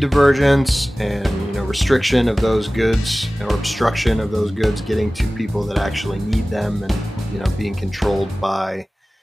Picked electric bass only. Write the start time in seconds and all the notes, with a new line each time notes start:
0.12 F#1
0.40 C#2
0.69 B1
0.97 B1
1.25 E2
1.54 B1
1.81 F#2
2.10 B1
2.38 B1
2.67 B1
2.94 A1
3.23 A1
3.50 A1
3.80 A1
4.07 D2
4.35 F#2
4.64 A1
4.92 E1
5.20 A2
5.48 A1
5.76 D2
6.04 A1
6.33 E2
6.61 A1
6.89 A1
7.17 A1
7.46 F#1
7.73 F#1
8.02 F#1
8.30 F#1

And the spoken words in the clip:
divergence and you know restriction of those goods or obstruction of those goods getting to people that actually need them and you know being controlled by